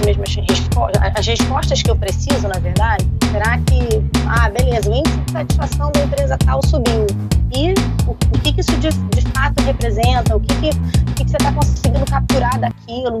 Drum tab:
HH |x-x-x-x-x-x-x-x-|x-x-x-x-x-x-x-x-|x-x-x-x-x-x-x-x-|x-x-x-x-x-x-x-x-|
SD |----o-------o---|----o-------o---|-o--o----o--o---|-o--o-------o---|
BD |o-----o-o-------|o-------o-o-----|o-----o-o-------|o-------o-o-----|

HH |x-x-x-x-x-x-x-x-|x-x-x-x-x-x-x-x-|x-x-x-x-x-x-x-x-|
SD |----o----o--o---|-o--o----o--o---|-o--o----o--o---|
BD |o-----o-o-------|o-------o-o-----|o-----o-o-------|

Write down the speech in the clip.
mesmas respostas, as respostas que eu preciso, na verdade? Será que, ah, beleza, o índice de satisfação da empresa tal subiu, e o, que, que isso de, de, fato representa, o que, que, que, que você está conseguindo capturar daquilo,